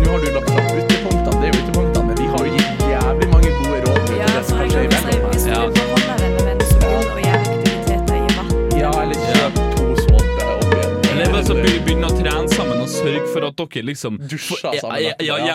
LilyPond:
<<
  \new Staff \with { instrumentName = "Violin section" } { \time 4/4 \key bes \phrygian \tempo 4 = 142 des''4 f''4 r2 | r4. f''4 ees''8 r4 | b'4 dis''4 r2 | r4. dis''4 cis''8 r4 |
des''4 f''4 r2 | r4. f''4 ees''8 r4 | b'4 dis''4 r2 | r4. dis''4 cis''8 r4 | }
  \new Staff \with { instrumentName = "Grand piano" } { \time 4/4 \key bes \phrygian bes'8 des''8 aes'8 bes'4 f'8 aes'8 r8 | bes'8 f'8 aes'8 bes'8 r8 aes'8 bes'4 | b'8 dis''8 bes'8 b'4 fis'8 bes'8 r8 | b'8 fis'8 bes'8 b'8 r8 bes'8 b'8 cis''8 |
bes'8 des''8 aes'8 bes'4 f'8 aes'8 r8 | bes'8 f'8 aes'8 bes'8 r8 aes'8 bes'4 | b'8 dis''8 bes'8 b'4 fis'8 bes'8 r8 | b'8 fis'8 bes'8 b'8 r8 bes'8 b'8 cis''8 | }
  \new Staff \with { instrumentName = "Analog synth pad" } { \time 4/4 \key bes \phrygian << { <f bes f'>1~ | <f bes f'>1 | <fis b dis'>1~ | <fis b dis'>1 |
<f bes f'>1~ | <f bes f'>1 | <fis b dis'>1~ | <fis b dis'>1 | } \\ { des1~ | des1~ | des1~ | des1~ |
des1~ | des1 | cis1~ | cis1 | } >> }
  \new Staff \with { instrumentName = "808-style bass" } { \clef bass \time 4/4 \key bes \phrygian bes,,4 bes,4 aes,,8 bes,,8 bes,,4 | bes,,8 aes,,4 f,8 aes,,8 bes,,8 bes,,8 bes,,8 | b,,4 fis,4. b,,8 b,,8 cis,8 | b,,8 b,,2 b,,8 b,,8 b,,8 |
bes,,4 bes,4 aes,,8 bes,,8 bes,,4 | bes,,8 aes,,4 f,8 aes,,8 bes,,8 bes,,8 bes,,8 | b,,4 fis,4. b,,8 b,,8 cis,8 | b,,8 b,,4. r2 | }
  \new DrumStaff \with { instrumentName = "Drums" } \drummode { \time 4/4 hh8 hh8 hh16 ss16 hh8 <hh sn>8 hh8 hh8 <hh sn>8 | hh8 hh8 hh8 hh8 <hh sn>8 hh8 hh8 <hh ss>16 bd16 | hh8 hh8 hh16 ss16 hh8 <hh sn>8 hh8 hh8 <hh sn>8 | hh8 hh8 hh8 <hh sn>8 <hh sn>8 hh8 hh8 <hho ss>16 bd16 |
hh8 hh8 hh16 ss16 hh8 <hh sn>8 hh8 hh8 <hh sn>8 | hh8 hh8 hh8 hh8 <hh sn>8 hh8 hh8 <hh ss>16 bd16 | hh8 hh8 hh16 ss16 hh8 <hh sn>8 hh8 hh8 <hh sn>8 | hh8 hh8 hh8 <hh sn>8 r4 r4 | }
>>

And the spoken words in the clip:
nå har du lagt fram ytterpunktene. Det er jo ytterpunktene, men vi har jo gitt jævlig mange gode råd nå til det som kan skje imellom her. Hvis du vil beholde denne vennen, så Ja. begynn å gjøre aktiviteter i vann. Ja, eller Ja. kjøp to såper og en Eller bare så begynn å trene sammen og sørg for at dere liksom Dusjer sammen ja, ja, ja.